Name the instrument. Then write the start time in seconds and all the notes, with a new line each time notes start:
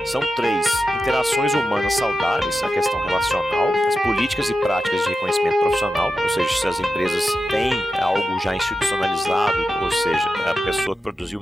clean electric guitar
0.00 A#4
0.22 A#4
0.44 G#4
0.66 A#4
0.87 G4
1.09 A#4
1.32 G#4
1.54 A#4
1.76 G4
1.98 G4
2.20 A#4
2.42 C5
2.64 G#4
2.86 C5
3.08 A#4
3.31 C5
3.53 G#4
3.74 G#4
3.97 G4
4.18 C5
4.41 G#4
4.62 C5
4.85 A#4
5.07 C5
5.29 G#4
5.51 G#4
5.73 C5
5.95 D5
6.18 A#4
6.40 C5
6.62 A#4
6.84 C5
7.05 G#4
7.28 G#4
7.50 G4
7.72 A#4
7.94 G4
8.16 A#4
8.38 G#4
8.59 A#4
8.82 G4
9.03 G4
9.26 G#4
9.47 A#4
9.69 G4
9.92 A#4
10.14 G#4
10.35 A#4
10.57 G4
10.79 G4